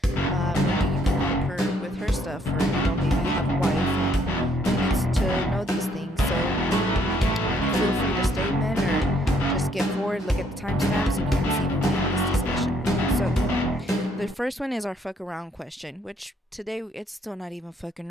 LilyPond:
<<
  \new Staff \with { instrumentName = "Distorted electric guitar" } { \clef bass \time 4/4 \key fis \minor \tempo 4 = 117 r16 <fis, cis>16 <fis, cis>8 <fis, cis>16 <gis, dis>16 <fis, cis>8 <fis, cis>16 <fis, cis>16 <fis, cis>16 r4 r16 | r8. <fis, cis>16 <fis, cis>16 <fis, cis>16 r16 <fis, cis>16 <fis, cis>16 <d a>16 <fis, cis>16 <fis, cis>16 <fis, cis>16 <fis, cis fis>8. | r16 <e, b,>16 <e, b,>8 <e, b,>16 <fis, cis>16 <e, b,>8 <e, b,>16 <e, b,>16 <e, b,>16 r4 r16 | <cis gis>16 <e, b,>16 <fis, cis>16 <e, b,>16 <a, e a>8 <e, b, e>8 <a, e a>8 <e, b,>16 <cis gis>16 <b, fis b>8 <fis, cis>16 <b, fis>16 |
r16 <fis, cis>16 <fis, cis>8 <fis, cis>16 <gis, dis>16 <fis, cis>8 <fis, cis>16 <fis, cis>16 <fis, cis>16 r4 r16 | r8. <fis, cis>16 <fis, cis>16 <fis, cis>16 r16 <fis, cis>16 <fis, cis>16 <d a>16 <fis, cis>16 <fis, cis>16 <fis, cis>16 <fis, cis fis>8. | r16 <e, b,>16 <e, b,>8 <e, b,>16 <fis, cis>16 <e, b,>8 <e, b,>16 <e, b,>16 <e, b,>16 r4 r16 | }
  \new Staff \with { instrumentName = "Overdriven electric guitar" } { \clef bass \time 4/4 \key fis \minor r16 <fis, cis>16 <fis, cis>8 <fis, cis>16 <gis, dis>16 <fis, cis>8 <fis, cis>16 <fis, cis>16 <fis, cis>16 r4 r16 | r8. <fis, cis>16 <fis, cis>16 <fis, cis>16 r16 <fis, cis>16 <fis, cis>16 <d a>16 <fis, cis>16 <fis, cis>16 <fis, cis>16 <fis, cis fis>8. | r16 <e, b,>16 <e, b,>8 <e, b,>16 <fis, cis>16 <e, b,>8 <e, b,>16 <e, b,>16 <e, b,>16 r4 r16 | <cis gis>16 <e, b,>16 <fis, cis>16 <e, b,>16 <a, e a>8 <e, b, e>8 <a, e a>8 <e, b,>16 <cis gis>16 <b, fis b>8 <fis, cis>16 <b, fis>16 |
r16 <fis, cis>16 <fis, cis>8 <fis, cis>16 <gis, dis>16 <fis, cis>8 <fis, cis>16 <fis, cis>16 <fis, cis>16 r4 r16 | r8. <fis, cis>16 <fis, cis>16 <fis, cis>16 r16 <fis, cis>16 <fis, cis>16 <d a>16 <fis, cis>16 <fis, cis>16 <fis, cis>16 <fis, cis fis>8. | r16 <e, b,>16 <e, b,>8 <e, b,>16 <fis, cis>16 <e, b,>8 <e, b,>16 <e, b,>16 <e, b,>16 r4 r16 | }
  \new Staff \with { instrumentName = "Fingered electric bass" } { \clef bass \time 4/4 \key fis \minor r16 fis,,16 fis,,8 fis,,16 gis,,16 fis,,8 fis,,16 fis,,16 fis,,16 r4 r16 | r8. fis,,16 fis,,16 fis,,16 r16 fis,,16 fis,,16 d,16 fis,,16 fis,,16 fis,,16 fis,,8. | r16 e,,16 e,,8 e,,16 fis,,16 e,,8 e,,16 e,,16 e,,16 r4 r16 | cis,16 e,,16 fis,,16 e,,16 a,,8 e,,8 a,,8 e,,16 cis,16 b,,8 fis,,16 b,,16 |
r16 fis,,16 fis,,8 fis,,16 gis,,16 fis,,8 fis,,16 fis,,16 fis,,16 r4 r16 | r8. fis,,16 fis,,16 fis,,16 r16 fis,,16 fis,,16 d,16 fis,,16 fis,,16 fis,,16 fis,,8. | r16 e,,16 e,,8 e,,16 fis,,16 e,,8 e,,16 e,,16 e,,16 r4 r16 | }
  \new DrumStaff \with { instrumentName = "Drums" } \drummode { \time 4/4 <hh bd>4 <hh sn>8 bd16 sn16 <hh bd>4 <hh sn>8. sn16 | <hh bd>4 <hh sn>8 bd16 sn16 <hh bd>4 <hh sn>4 | <hh bd>4 <hh sn>8 bd8 <hh bd>4 <hh sn>4 | <hh bd>4 <hh sn>8 bd16 sn16 <hh bd>4 <hh sn>4 |
<hh bd>4 <hh sn>8 bd8 <hh bd>4 <hh sn>8. sn16 | <hh bd>4 <hh sn>8 bd8 <hh bd>4 <hh sn>8. sn16 | <hh bd>4 <hh sn>8 bd16 sn16 <hh bd>4 <hh sn>4 | }
>>